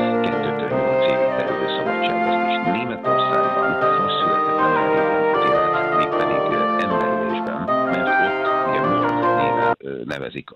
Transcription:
Already playing: A#2 A#3 D4 F4 A#4 C5
0.13 A#4
0.32 D3 A3 D4 F4 A#4
0.69 C3 G3 D#4 C5
1.08 C4 D#4 G4
1.28 D5 D#5
1.47 D#3 G3 C4 D#4 G4 D#5
1.86 F3 A3 F4 F5
2.26 C4 F4 A4
2.65 C4 F4 A4
3.04 C3 G3 D#5
3.43 C4 D#4 G4
3.62 F5
3.81 D3 G3 C4 G4 D#5
4.20 D#3 G3 D#5
4.58 A#3 D#4 G4 C5
4.77 A#4
4.97 A#3 D#4 G4
5.34 D3 F3 D5
5.54 D#5
5.73 A3 F4 A4 F5
5.92 D#5
6.11 D#3 F3 A3 F4 A4 D5 D#5
6.16 D5
6.32 G3
6.50 F3 A3 D5
6.90 A3 F4 A4 C5
7.29 A3 F4 A4
7.67 C3 C4 D#5
7.87 F5
8.07 C4 D#4 G4 G5
8.25 F5
8.45 C4 D#4 G4 D#5
8.64 C5
8.83 A#2 D4 D5
9.03 A#4
9.22 D4 F4 A#4 C5 D5
9.26 C5
9.41 A#4
9.61 D4 F4 A#4

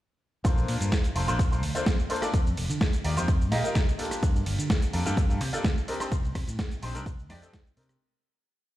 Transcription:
0.44 A#1 A#3 D4 F4 A4 C5, kick, closed hi-hat, ride, shaker
0.58 shaker
0.68 A#2, open hi-hat, ride
0.81 G2, closed hi-hat, shaker
0.92 kick, snare, ride, shaker
1.04 closed hi-hat, shaker
1.15 F1 A#3 D4 F4 A4 C5, open hi-hat, ride
1.27 A#1 A#3 D4 F4 A4 C5, closed hi-hat, shaker
1.39 kick, closed hi-hat, ride, shaker
1.51 A#3 D4 F4 A4 C5, shaker
1.63 D2, open hi-hat, ride
1.75 A#3 D4 F4 A4 C5, closed hi-hat, shaker
1.86 F2, kick, snare, closed hi-hat, shaker
1.99 shaker
2.10 A#3 D4 F4 A4 C5, open hi-hat, ride
2.16 closed hi-hat
2.22 A#3 D4 F4 A4 D5, cross-stick, closed hi-hat, shaker
2.34 F2, kick, closed hi-hat, ride, shaker
2.47 shaker
2.57 F1, open hi-hat, ride
2.70 D3, closed hi-hat, shaker
2.81 kick, snare, ride, shaker
2.93 closed hi-hat, shaker
3.04 D#2 A#3 D#4 F4 G4 D5, open hi-hat, ride
3.16 F2 A#3 D#4 F4 G4 C5, closed hi-hat, shaker
3.28 kick, closed hi-hat, ride, shaker
3.41 shaker
3.51 A#2 A#3 D#4 F4 G4 D#5, snare, open hi-hat, ride
3.64 A#3 D#4 F4 G4 A#4, muted fingered electric bass stroke, closed hi-hat, shaker
3.75 C2, kick, snare, closed hi-hat, ride, shaker
3.89 shaker
3.98 A#3 D4 F4 G4 A4, open hi-hat, ride
4.05 closed hi-hat
4.11 cross-stick, closed hi-hat, shaker
4.23 G2, kick, closed hi-hat, ride, shaker
4.36 shaker
4.46 G1, open hi-hat, ride
4.59 D3, closed hi-hat, shaker
4.70 kick, snare, ride, shaker
4.82 closed hi-hat, shaker
4.93 F2 A#3 D4 F4 G4 A4, open hi-hat, ride
5.06 G2 A#3 D4 F4 G4 A4, closed hi-hat, shaker
5.17 kick, closed hi-hat, ride, shaker
5.29 A#3 D4 F4 G4 A4, shaker
5.41 C3, open hi-hat, ride
5.53 A#3 D4 F4 G4 A4, muted fingered electric bass stroke, closed hi-hat, shaker
5.64 D2, kick, snare, closed hi-hat, ride, shaker
5.78 shaker
5.88 C4 D4 D#4 G4 A#4, open hi-hat, ride
5.94 closed hi-hat
6.00 C4 D4 D#4 G4 C5, cross-stick, closed hi-hat, shaker
6.12 C2, kick, closed hi-hat, ride, shaker
6.25 shaker
6.35 C3, kick, cross-stick, open hi-hat, ride
6.48 A2, closed hi-hat, shaker
6.59 kick, snare, ride, shaker
6.71 closed hi-hat, shaker
6.82 A#1 C4 D4 D#4 G4 C5, open hi-hat, ride
6.94 C2 C4 D4 D#4 G4 A#4, closed hi-hat, shaker
7.06 kick, closed hi-hat, ride, shaker
7.19 shaker
7.29 F2 C4 D4 D#4 G4 D5, snare, open hi-hat, ride
7.42 C4 D4 D#4 G4 A4, closed hi-hat, shaker
7.53 kick, snare, closed hi-hat, ride, shaker
7.67 shaker
7.76 C3 C4 D4 D#4 G4 A#4, open hi-hat, ride
7.83 closed hi-hat
7.89 cross-stick, closed hi-hat, shaker

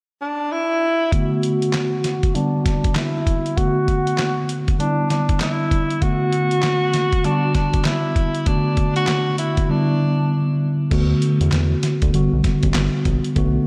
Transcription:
0.21 D4
0.52 E4
1.12 D3 A3 B3 F#4, kick, closed hi-hat
1.43 closed hi-hat
1.62 closed hi-hat
1.73 snare, clap, closed hi-hat
2.04 snare, closed hi-hat
2.23 kick, closed hi-hat
2.35 D3 G3 B3 D4 F#4, closed hi-hat
2.66 D4, kick, snare, closed hi-hat
2.84 kick, closed hi-hat
2.96 E4, snare, clap, closed hi-hat
3.27 kick, closed hi-hat
3.46 closed hi-hat
3.57 D3 A3 B3 F#4, kick, closed hi-hat
3.88 kick, closed hi-hat
4.07 closed hi-hat
4.18 snare, clap, closed hi-hat
4.49 closed hi-hat
4.68 kick, closed hi-hat
4.79 D3 G3 B3 D4 E4, closed hi-hat
5.10 D4, snare, closed hi-hat
5.29 kick, closed hi-hat
5.40 E4, snare, clap, closed hi-hat
5.71 kick, closed hi-hat
5.90 closed hi-hat
6.02 D3 A3 B3 F#4, kick, closed hi-hat
6.33 closed hi-hat
6.51 closed hi-hat
6.63 snare, clap, closed hi-hat
6.94 snare, closed hi-hat
7.12 kick, closed hi-hat
7.24 D3 G3 B3 D4 F#4, closed hi-hat
7.55 D4, kick, snare, closed hi-hat
7.73 kick, closed hi-hat
7.85 E4, snare, clap, closed hi-hat
8.16 kick, closed hi-hat
8.35 closed hi-hat
8.46 D3 A3 B3 D4 F#4, kick, closed hi-hat
8.77 kick, closed hi-hat
8.96 F#4, closed hi-hat
9.07 snare, clap, closed hi-hat
9.38 E4, closed hi-hat
9.57 kick, closed hi-hat
9.64 E4
9.69 D3 G3 B3 D4 E4
10.91 D2 D3 A3 B3 F#4, kick, closed hi-hat, crash
11.22 closed hi-hat
11.41 E2, closed hi-hat
11.52 E2, snare, clap, closed hi-hat
11.83 snare, closed hi-hat
12.02 D2, kick, closed hi-hat
12.13 G1 D3 G3 B3 F#4, closed hi-hat
12.33 B1
12.44 kick, snare, closed hi-hat
12.63 A1, kick, closed hi-hat
12.74 G1, snare, clap, closed hi-hat
13.05 A#1, kick, closed hi-hat
13.24 closed hi-hat
13.36 B1 D3 A3 B3 F#4, kick, closed hi-hat

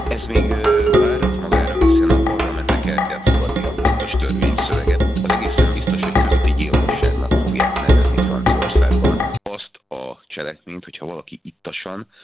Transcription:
0.06 djembe tone, high conga
0.23 djembe bass
0.35 bombo low, cowbell, high conga, djembe bass
0.51 djembe tone
0.64 G#4, djembe slap
0.80 djembe tone, high conga
0.87 G#4
0.93 F#4, bombo low, cowbell, djembe tone, low conga, djembe bass
1.09 bombo rim, djembe slap, high conga
1.22 cowbell, high conga, djembe tone
1.39 bombo rim, djembe slap, djembe tone
1.52 bombo rim, bombo low, djembe tone
1.67 cowbell, high conga
1.75 F#4
1.81 E4, bombo rim, high conga, djembe tone, djembe bass
2.10 bombo low, cowbell, djembe tone, high conga, low conga
2.26 bombo rim, djembe slap, djembe tone, high conga
2.40 djembe slap
2.55 djembe bass
2.69 bombo rim, bombo low, cowbell, djembe slap
2.84 djembe tone, high conga
2.98 bombo rim, high conga
3.13 high conga
3.27 bombo low, cowbell, djembe tone, high conga, djembe bass, low conga, shekere
3.34 djembe tone
3.42 djembe slap, shekere
3.49 djembe tone
3.55 cowbell, djembe slap, high conga
3.64 djembe tone
3.71 djembe slap, djembe tone
3.78 djembe tone
3.85 bombo rim, bombo low, shekere
4.00 cowbell, djembe slap
4.14 bombo rim, djembe tone, djembe bass
4.29 high conga, shekere
4.42 bombo low, cowbell, low conga
4.58 bombo rim, djembe slap, djembe tone
4.71 high conga, djembe tone, shekere
4.87 djembe bass
5.00 bombo low, cowbell, high conga
5.16 high conga, djembe tone, shekere
5.30 bombo rim, djembe slap
5.45 high conga, djembe tone
5.58 bombo low, cowbell, djembe tone, high conga, djembe bass, low conga, shekere
5.74 djembe slap, shekere
5.87 cowbell, djembe slap, high conga
6.02 djembe slap, djembe tone
6.15 bombo rim, bombo low, djembe tone, shekere
6.31 cowbell, djembe bass
6.44 bombo rim, djembe tone, djembe bass
6.60 high conga, shekere
6.73 bombo low, cowbell, djembe slap, low conga
6.89 bombo rim, djembe slap, djembe tone
7.02 high conga, djembe bass, shekere
7.18 djembe bass
7.31 bombo low, cowbell, high conga
7.46 high conga, djembe tone, shekere
7.60 bombo rim, djembe slap
7.75 djembe slap, high conga
7.88 bombo low, cowbell, high conga, djembe tone, low conga, djembe bass, shekere
8.05 djembe slap, djembe tone, shekere
8.18 cowbell, high conga, djembe tone
8.33 djembe slap, djembe tone
8.46 bombo rim, bombo low, djembe slap, shekere
8.62 cowbell, djembe slap
8.75 bombo rim, djembe tone, djembe bass
8.91 high conga, djembe tone, shekere
9.04 bombo low, cowbell, djembe tone, low conga
9.20 bombo rim, djembe slap, djembe tone
9.33 high conga, shekere

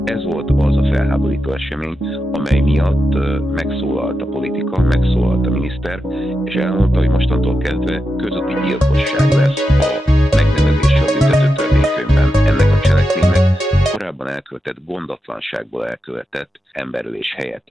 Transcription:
Already playing: F#1
0.00 G#3 C#4 F#4 C#5
0.24 G#3 C#4 F#4 C#5
0.49 C#2 G#3 C#4 D#4 C#5
2.01 G#3 C#4 D#4 C#5
2.51 C#2 G#3 C#4 D#4 C#5
2.89 G#3 C#4 D#4 C#5
3.26 G#3 C#4 D#4 C#5
3.64 G#3 C#4 D#4 D#5
4.02 G#3 C#4 D#4 C#5
4.27 G#3 C#4 D#4 G#4
4.78 B1 F#3 C#4 D#4 B4
6.04 F#3 C#4 D#4 B4
6.54 F#3 C#4 D#4 B4
6.80 B1
6.92 F#3 C#4 D#4 C#5
7.30 F#3 C#4 D#4 A4
7.68 F#3 C#4 D#4 B4
8.06 F#3 C#4 D#4 B4
8.31 F#3 C#4 D#4 B4 C#5
8.57 B4
8.81 C#2 C#5
8.94 D#4 G#4 C#5
9.06 C#5
9.19 C#3 D#5
9.32 C#3 C#5
9.57 D#4 G#4 B4 C#5
9.70 C#2
9.82 D#5
10.07 C#2 D#4 G#4 C#5
10.32 G#1 D#4 G#4 B4 C#5
10.58 D2 B4
10.83 C#2 C#5
10.96 D#4 G#4 C#5
11.08 C#5
11.21 C#3 E5
11.33 C#3 D#5
11.58 D#4 G#4 B4 C#5
11.71 C#2
11.84 D#5
12.09 C#2 D#4 G#4 C#5
12.34 G#1 D#4 G#4 C#5
12.59 G1 B4
12.85 F#1 C#5
12.97 F#4 G#4 C#5
13.10 C#5
13.22 F#2 D#5
13.35 F#2 C#5
13.60 F#4 G#4 C#5
13.73 F#1
13.86 D#5

